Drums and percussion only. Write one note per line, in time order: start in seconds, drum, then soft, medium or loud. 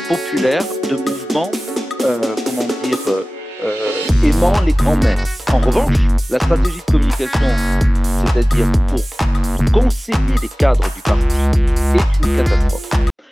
0.05 closed hi-hat medium
0.14 open hi-hat medium
0.14 shaker medium
0.28 closed hi-hat soft
0.28 shaker soft
0.37 snare medium
0.37 closed hi-hat medium
0.37 shaker soft
0.51 closed hi-hat medium
0.60 snare medium
0.60 open hi-hat loud
0.60 shaker medium
0.74 closed hi-hat soft
0.74 shaker soft
0.83 snare medium
0.83 closed hi-hat medium
0.83 shaker soft
0.98 closed hi-hat soft
1.07 snare medium
1.07 open hi-hat medium
1.07 high woodblock medium
1.07 shaker medium
1.21 closed hi-hat soft
1.21 shaker soft
1.30 snare medium
1.30 closed hi-hat medium
1.30 shaker soft
1.44 closed hi-hat medium
1.53 snare medium
1.53 open hi-hat loud
1.53 shaker medium
1.68 shaker soft
1.76 snare medium
1.76 closed hi-hat medium
1.76 shaker soft
1.91 closed hi-hat medium
1.91 high woodblock medium
2.00 snare medium
2.00 open hi-hat loud
2.00 shaker medium
2.14 closed hi-hat soft
2.14 shaker soft
2.23 snare medium
2.23 closed hi-hat medium
2.23 shaker soft
2.37 snare medium
2.37 closed hi-hat medium
2.46 snare medium
2.46 open hi-hat loud
2.46 shaker medium
2.60 snare medium
2.60 shaker soft
2.69 snare medium
2.69 closed hi-hat medium
2.69 shaker soft
2.84 snare medium
2.84 closed hi-hat soft
2.93 snare loud
2.93 open hi-hat loud
2.93 high woodblock medium
2.93 shaker medium
3.07 snare medium
3.07 shaker soft
4.09 kick loud
4.09 closed hi-hat medium
4.09 crash loud
4.09 tambourine medium
4.09 shaker soft
4.23 snare soft
4.23 closed hi-hat medium
4.32 open hi-hat loud
4.32 tambourine medium
4.32 shaker medium
4.47 closed hi-hat soft
4.47 shaker soft
4.55 kick loud
4.55 snare loud
4.55 clap loud
4.55 closed hi-hat medium
4.55 tambourine medium
4.55 shaker soft
4.70 closed hi-hat soft
4.70 closed hi-hat medium
4.79 open hi-hat medium
4.79 tambourine medium
4.79 high woodblock medium
4.79 shaker medium
4.93 closed hi-hat soft
4.93 shaker soft
5.02 kick loud
5.02 closed hi-hat medium
5.02 tambourine medium
5.02 shaker soft
5.16 snare soft
5.16 closed hi-hat medium
5.25 open hi-hat loud
5.25 tambourine medium
5.25 shaker medium
5.40 snare medium
5.40 shaker soft
5.48 kick loud
5.48 snare loud
5.48 clap loud
5.48 closed hi-hat medium
5.48 tambourine medium
5.48 shaker soft
5.63 snare medium
5.63 closed hi-hat medium
5.63 high woodblock medium
5.72 open hi-hat medium
5.72 tambourine medium
5.72 shaker medium
5.86 closed hi-hat soft
5.86 shaker soft
5.95 kick loud
5.95 closed hi-hat medium
5.95 tambourine medium
5.95 shaker soft
6.09 closed hi-hat medium
6.18 open hi-hat loud
6.18 tambourine medium
6.18 shaker medium
6.33 closed hi-hat soft
6.33 shaker soft
6.41 kick loud
6.41 snare loud
6.41 clap loud
6.41 closed hi-hat medium
6.41 tambourine medium
6.41 shaker soft
6.56 snare soft
6.56 closed hi-hat medium
6.65 open hi-hat medium
6.65 tambourine medium
6.65 high woodblock medium
6.65 shaker medium
6.79 snare medium
6.79 closed hi-hat soft
6.79 shaker soft
6.88 kick loud
6.88 closed hi-hat medium
6.88 tambourine medium
6.88 shaker soft
7.02 snare soft
7.02 closed hi-hat medium
7.11 clap medium
7.11 open hi-hat loud
7.11 tambourine medium
7.11 shaker medium
7.26 shaker soft
7.34 kick loud
7.34 snare loud
7.34 clap loud
7.34 closed hi-hat medium
7.34 tambourine medium
7.34 shaker soft
7.49 closed hi-hat medium
7.58 open hi-hat loud
7.58 tambourine medium
7.58 shaker medium
7.72 closed hi-hat soft
7.72 shaker soft
7.81 kick loud
7.81 closed hi-hat medium
7.81 tambourine medium
7.81 shaker soft
7.95 snare soft
7.95 closed hi-hat medium
8.04 open hi-hat loud
8.04 tambourine medium
8.04 shaker medium
8.19 closed hi-hat soft
8.19 shaker soft
8.27 kick loud
8.27 snare loud
8.27 clap loud
8.27 closed hi-hat medium
8.27 tambourine medium
8.27 shaker soft
8.42 closed hi-hat soft
8.42 closed hi-hat medium
8.51 open hi-hat loud
8.51 tambourine medium
8.51 high woodblock medium
8.51 shaker medium
8.65 closed hi-hat soft
8.65 shaker soft
8.74 kick loud
8.74 closed hi-hat medium
8.74 tambourine medium
8.74 shaker soft
8.88 snare soft
8.88 closed hi-hat medium
8.97 open hi-hat loud
8.97 tambourine medium
8.97 shaker medium
9.12 snare medium
9.12 shaker soft
9.21 kick loud
9.21 snare loud
9.21 clap loud
9.21 closed hi-hat medium
9.21 tambourine medium
9.21 shaker soft
9.35 snare medium
9.35 closed hi-hat medium
9.35 high woodblock medium
9.44 open hi-hat loud
9.44 tambourine medium
9.44 shaker medium
9.58 closed hi-hat soft
9.58 shaker soft
9.67 kick loud
9.67 closed hi-hat medium
9.67 tambourine medium
9.67 shaker soft
9.81 closed hi-hat soft
9.90 open hi-hat loud
9.90 tambourine medium
9.90 shaker medium
10.05 closed hi-hat soft
10.05 shaker soft
10.14 kick loud
10.14 snare loud
10.14 clap loud
10.14 closed hi-hat medium
10.14 tambourine medium
10.14 shaker soft
10.28 snare soft
10.28 closed hi-hat soft
10.37 open hi-hat loud
10.37 tambourine medium
10.37 high woodblock medium
10.37 shaker medium
10.51 snare soft
10.51 closed hi-hat soft
10.51 shaker soft
10.60 kick loud
10.60 closed hi-hat medium
10.60 tambourine medium
10.60 shaker soft
10.74 snare soft
10.74 closed hi-hat medium
10.83 clap medium
10.83 open hi-hat loud
10.83 tambourine medium
10.83 shaker medium
10.98 shaker soft
11.07 kick loud
11.07 snare loud
11.07 clap loud
11.07 closed hi-hat medium
11.07 tambourine medium
11.07 shaker soft
11.21 closed hi-hat medium
11.30 open hi-hat loud
11.30 tambourine medium
11.30 shaker medium
11.44 closed hi-hat soft
11.44 shaker soft
11.53 kick loud
11.53 closed hi-hat medium
11.53 tambourine medium
11.53 shaker soft
11.67 snare soft
11.67 closed hi-hat medium
11.76 open hi-hat loud
11.76 tambourine medium
11.76 shaker medium
11.91 closed hi-hat soft
11.91 shaker soft
12.00 kick loud
12.00 snare loud
12.00 clap loud
12.00 closed hi-hat medium
12.00 tambourine medium
12.00 shaker soft
12.14 closed hi-hat soft
12.23 open hi-hat medium
12.23 tambourine medium
12.23 high woodblock medium
12.23 shaker medium
12.37 closed hi-hat soft
12.37 shaker soft
12.46 kick loud
12.46 closed hi-hat medium
12.46 tambourine medium
12.46 shaker soft
12.60 snare soft
12.60 closed hi-hat medium
12.69 open hi-hat loud
12.69 tambourine medium
12.69 shaker medium
12.84 snare medium
12.84 shaker soft
12.93 kick loud
12.93 snare loud
12.93 clap loud
12.93 closed hi-hat medium
12.93 tambourine medium
12.93 shaker soft
13.07 snare medium
13.07 closed hi-hat medium
13.07 high woodblock medium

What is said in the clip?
populaire, de mouvement, comment dire, aimant les grands messes. En revanche, la stratégie de communication, c'est-à-dire pour conseiller les cadres du parti, est une catastrophe.